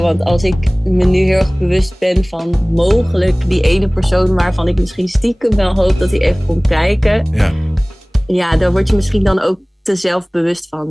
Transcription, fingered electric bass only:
0.00 0.25 F#2 medium
0.31 0.63 E1 medium
0.67 1.00 A1 medium
1.05 1.38 C#2 medium
1.42 1.75 C#2 medium
2.54 2.87 A1 loud
2.92 3.25 E2 loud
3.28 3.62 B1 loud
3.66 3.99 E1 loud
4.03 4.37 G#1 loud
4.41 4.74 G#1 medium
5.53 5.86 E1 medium
5.90 6.24 B1 loud
6.27 6.61 F#1 medium
6.65 6.99 B1 medium
7.03 7.36 D#2 loud
7.40 7.74 D#2 medium
8.53 8.86 B1 loud
8.90 9.24 F#1 loud
9.27 9.33 F#1 medium

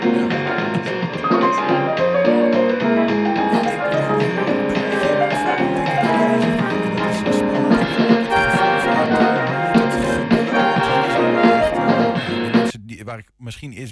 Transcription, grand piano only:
0.01 0.22 F#3 medium
0.01 0.22 A#3 soft
0.01 0.22 C4 soft
0.01 0.23 F4 medium
1.24 1.32 D#6 medium
1.29 1.47 G3 soft
1.29 1.47 C4 soft
1.29 1.47 C#4 soft
1.29 1.47 F4 medium
1.34 1.42 C#6 medium
1.42 1.58 C6 medium
1.58 1.69 G#5 loud
1.68 1.83 G3 soft
1.68 1.84 C4 soft
1.68 1.84 C#4 soft
1.68 1.84 F4 medium
1.68 1.86 G5 medium
1.87 1.97 D#5 medium
1.99 2.14 C5 medium
2.14 2.25 C#5 medium
2.24 2.67 A#3 medium
2.24 2.67 D4 medium
2.24 2.67 F4 medium
2.24 2.42 D5 medium
2.42 2.53 C#5 medium
2.55 2.70 C5 medium
2.70 2.80 B4 medium
2.80 3.00 G#3 medium
2.80 3.00 A#3 soft
2.80 3.01 E4 medium
2.80 2.92 A#4 medium
3.25 3.36 G5 medium
3.36 3.56 G3 soft
3.36 3.56 G#3 soft
3.36 3.57 D#4 medium
3.36 3.53 G#5 loud
3.54 3.64 G5 medium
3.66 3.81 F5 medium
3.81 3.92 D5 medium
3.94 4.09 D#5 medium
4.08 4.18 G3 soft
4.08 4.18 G#3 soft
4.08 4.18 D#4 medium
4.08 4.16 G#4 medium
4.47 4.89 G3 medium
4.47 4.89 G#3 medium
4.47 4.89 C4 medium
4.47 4.90 D4 medium
5.01 5.03 C#5 medium
5.06 5.20 D5 medium
5.20 5.31 F5 medium
5.32 5.48 G#5 loud
5.47 5.58 F#5 medium
5.58 5.78 G3 medium
5.58 5.78 C4 soft
5.58 5.78 C#4 medium
5.58 5.79 F4 medium
5.58 5.76 G5 medium
5.76 5.86 G#5 medium
5.88 5.96 G5 medium
5.97 6.05 F5 medium
6.02 6.04 G5 medium
6.02 6.45 G#5 medium
6.13 6.56 G#3 medium
6.13 6.56 A#3 medium
6.13 6.56 E4 medium
6.69 7.22 G3 medium
6.69 7.22 G#3 medium
6.69 7.23 D#4 medium
7.25 7.67 G3 medium
7.25 7.68 G#3 medium
7.25 7.68 C4 medium
7.25 7.68 D4 medium
8.80 8.91 F#3 medium
8.80 8.91 A#3 medium
8.80 8.91 C4 medium
8.80 8.92 D#4 medium
8.80 8.92 F4 medium
9.91 10.01 G3 medium
9.91 10.02 A#3 medium
9.91 10.02 C4 medium
9.91 10.02 C#4 medium
9.91 10.02 F4 medium
10.03 10.18 G3 medium
10.03 10.18 A#3 medium
10.03 10.19 C4 medium
10.03 10.19 C#4 medium
10.03 10.19 F4 medium
10.47 10.58 G3 medium
10.47 10.58 A#3 medium
10.47 10.58 C4 medium
10.47 10.58 C#4 medium
10.47 10.59 D#4 medium
11.15 11.30 G#3 medium
11.15 11.30 A#3 medium
11.15 11.30 C4 medium
11.15 11.31 C#4 medium
11.15 11.31 F4 medium
11.71 11.86 G3 medium
11.71 11.86 A#3 medium
11.71 11.86 C4 medium
11.71 11.86 C#4 medium
11.71 11.87 F4 medium
12.26 12.41 F#3 medium
12.26 12.42 A#3 medium
12.26 12.42 C4 medium
12.26 12.42 D#4 medium
12.26 12.42 F4 medium

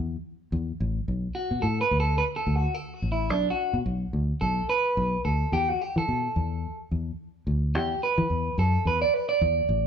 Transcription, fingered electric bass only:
0.00 0.15 E2 medium
0.52 0.71 E2 loud
0.80 0.99 A1 medium
1.08 1.27 B1 medium
1.51 1.59 B2 medium
1.63 1.82 A2 medium
1.91 2.21 D2 medium
2.47 2.65 D2 medium
3.02 3.30 A1 medium
3.30 3.49 B1 medium
3.73 3.82 B2 medium
3.86 4.04 B1 medium
4.13 4.32 D2 medium
4.42 4.60 B1 loud
4.97 5.16 B1 loud
5.25 5.44 D2 medium
5.52 5.71 E2 medium
5.96 6.04 E3 medium
6.08 6.27 B2 medium
6.36 6.65 E2 medium
6.91 7.10 E2 medium
7.47 7.75 D2 medium
7.75 7.94 E2 medium
8.18 8.26 E3 loud
8.30 8.49 E2 medium
8.58 8.76 F#2 loud
8.85 9.04 E2 medium
9.41 9.60 E2 loud
9.69 9.87 A1 loud

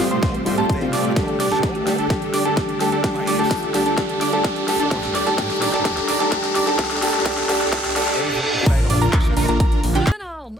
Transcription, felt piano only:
0.45 0.78 G3 medium
0.45 0.78 A3 medium
0.45 0.79 C4 medium
0.45 0.79 F4 loud
0.81 1.13 G3 loud
0.81 1.14 A3 medium
0.81 1.14 C4 medium
0.81 1.14 F4 loud
1.16 1.48 G3 medium
1.16 1.49 A3 medium
1.16 1.49 D4 medium
1.16 1.49 G4 loud
1.51 1.84 G3 medium
1.51 1.84 A3 medium
1.51 1.84 D4 medium
1.51 1.84 G4 medium
1.86 1.92 G3 medium
1.86 1.92 A3 medium
1.86 1.93 D4 medium
1.86 1.93 G4 loud
2.10 2.42 G3 medium
2.10 2.42 A3 medium
2.10 2.43 D4 medium
2.10 2.43 G4 loud
2.45 2.78 G3 medium
2.45 2.78 A3 medium
2.45 2.78 D4 medium
2.45 2.78 G4 medium
2.80 2.86 G3 medium
2.80 2.86 A3 medium
2.80 2.86 D4 medium
2.80 2.87 G4 loud
3.03 3.36 G3 loud
3.03 3.36 A3 medium
3.03 3.36 D4 medium
3.03 3.37 G4 loud
3.39 3.71 G3 medium
3.39 3.71 A3 medium
3.39 3.72 D4 medium
3.39 3.72 G4 medium
3.74 3.80 G3 loud
3.74 3.80 A3 medium
3.74 3.80 D4 medium
3.74 3.80 G4 loud
3.97 4.30 G3 medium
3.97 4.30 A3 medium
3.97 4.30 D4 medium
3.97 4.30 G4 loud
4.32 4.65 G3 medium
4.32 4.65 A3 medium
4.32 4.65 D4 medium
4.32 4.65 G4 medium
4.67 4.73 G3 medium
4.67 4.74 A3 medium
4.67 4.74 D4 medium
4.67 4.74 G4 loud
4.91 5.23 G3 loud
4.91 5.24 A3 medium
4.91 5.24 D4 medium
4.91 5.24 G4 loud
5.26 5.36 G3 medium
5.26 5.36 A3 medium
5.26 5.36 D4 medium
5.26 5.37 G4 medium
5.38 5.70 G3 medium
5.38 5.70 A3 medium
5.38 5.71 D4 medium
5.38 5.71 G4 loud
5.73 5.83 G3 medium
5.73 5.83 A3 medium
5.73 5.83 D4 medium
5.73 5.84 G4 medium
5.84 6.17 G3 loud
5.84 6.17 A3 medium
5.84 6.18 D4 medium
5.84 6.18 G4 loud
6.20 6.30 G3 medium
6.20 6.30 A3 medium
6.20 6.30 D4 medium
6.20 6.30 G4 medium
6.31 6.64 G3 loud
6.31 6.64 A3 medium
6.31 6.64 D4 medium
6.31 6.65 G4 loud
6.66 6.77 G3 medium
6.66 6.77 A3 medium
6.66 6.77 D4 medium
6.66 6.77 G4 medium
6.78 7.00 G3 loud
6.78 7.00 A3 loud
6.78 7.01 D4 loud
6.78 7.01 G4 loud
7.02 7.24 G3 loud
7.02 7.24 A3 medium
7.02 7.24 D4 medium
7.02 7.24 G4 loud
7.25 7.47 G3 loud
7.25 7.47 A3 medium
7.25 7.47 D4 medium
7.25 7.48 G4 loud
7.49 7.70 G3 loud
7.49 7.71 A3 loud
7.49 7.71 D4 medium
7.49 7.71 G4 loud
7.72 7.94 G3 loud
7.72 7.94 A3 loud
7.72 7.94 D4 medium
7.72 7.94 G4 loud
7.96 8.17 G3 loud
7.96 8.18 A3 loud
7.96 8.18 D4 medium
7.96 8.18 G4 loud

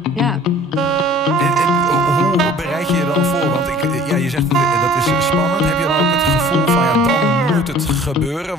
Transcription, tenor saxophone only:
0.77 1.33 C#4 medium
1.31 1.55 F4 medium
1.56 2.32 F4 medium
2.39 2.50 D#4 medium
2.66 4.22 C#4 medium
4.55 5.03 F4 loud
5.07 5.56 C#4 medium
5.61 5.89 C#4 medium
5.88 6.42 D#4 loud
6.41 6.66 C#4 medium
6.67 7.05 A#3 medium
7.08 7.58 C#4 medium

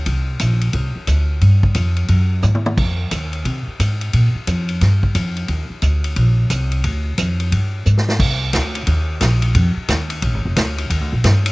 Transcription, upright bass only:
0.06 0.39 C2 medium
0.40 0.73 A#1 medium
0.73 0.94 C2 medium
0.96 muted upright bass stroke soft
1.07 1.41 D2 medium
1.41 1.74 G2 medium
1.75 2.08 F2 medium
2.09 2.42 F#2 medium
2.43 2.76 G#2 medium
2.77 3.10 F2 medium
3.11 3.44 D#2 medium
3.45 3.66 C3 medium
3.67 muted upright bass stroke soft
3.80 4.12 G#2 medium
4.14 4.34 A#2 medium
4.35 muted upright bass stroke soft
4.47 4.80 F2 medium
4.81 5.14 G2 medium
5.15 5.48 F2 medium
5.49 5.69 D#2 medium
5.70 muted upright bass stroke soft
5.82 6.16 D2 medium
6.16 6.49 A#1 medium
6.50 6.83 C2 medium
6.84 7.17 D2 medium
7.18 7.51 F2 medium
7.52 7.85 G2 medium
7.86 8.19 G#2 medium
8.19 8.52 C2 medium
8.53 8.86 D2 medium
8.87 9.20 D#2 medium
9.21 9.54 A#1 medium
9.55 9.75 F2 medium
9.76 muted upright bass stroke soft
9.89 10.22 D#2 medium
10.22 10.34 A#1 medium
10.34 10.45 G#1 medium
10.45 10.56 F1 medium
10.56 10.89 D2 medium
10.90 11.01 D#2 medium
11.01 11.12 D2 medium
11.13 11.23 A#1 medium
11.24 11.52 G2 loud

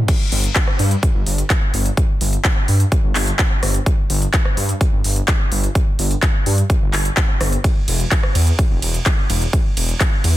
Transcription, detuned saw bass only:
0.32 0.48 G1 loud
0.79 0.95 G2 medium
1.15 1.23 G1 loud
1.27 1.43 G1 medium
1.74 1.90 G1 loud
2.21 2.37 G1 loud
2.68 2.84 G2 medium
3.04 3.12 G1 loud
3.15 3.32 G1 medium
3.63 3.79 G1 loud
4.10 4.26 G1 loud
4.57 4.73 G2 medium
4.93 5.01 G1 loud
5.04 5.21 G1 medium
5.52 5.68 G1 loud
5.99 6.15 G1 loud
6.46 6.62 G2 medium
6.82 6.90 G1 loud
6.93 7.10 G1 medium
7.41 7.57 G1 medium
7.88 8.04 E1 loud
8.35 8.51 E2 medium
8.71 8.79 E1 loud
8.82 8.99 E1 medium
9.30 9.46 E1 loud
9.77 9.93 E1 loud
10.24 10.36 E2 medium

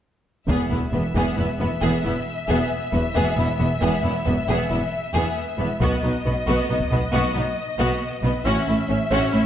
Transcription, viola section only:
0.49 0.69 B3 soft
0.72 0.80 B3 soft
0.94 1.02 B3 soft
1.15 1.36 B3 soft
1.37 1.45 B3 soft
1.60 1.68 B3 soft
1.82 2.02 B3 soft
2.04 2.12 B3 soft
2.48 2.69 B3 soft
2.92 3.00 B3 soft
3.15 3.35 B3 soft
3.36 3.44 B3 soft
3.59 3.67 B3 soft
3.81 4.02 B3 soft
4.04 4.12 B3 soft
4.26 4.34 B3 soft
4.49 4.69 B3 soft
4.72 4.80 B3 soft
5.15 5.36 B3 soft
5.59 5.67 B3 soft
5.81 6.02 B3 medium
6.04 6.12 B3 soft
6.26 6.34 B3 soft
6.47 6.68 B3 soft
6.69 6.77 B3 soft
6.92 7.00 B3 soft
7.13 7.33 B3 soft
7.34 7.42 B3 soft
7.78 7.99 B3 medium
8.23 8.31 B3 soft
8.45 8.65 C#4 medium
8.67 8.75 C#4 soft
8.88 8.96 C#4 soft
9.11 9.31 C#4 medium
9.33 9.41 C#4 soft

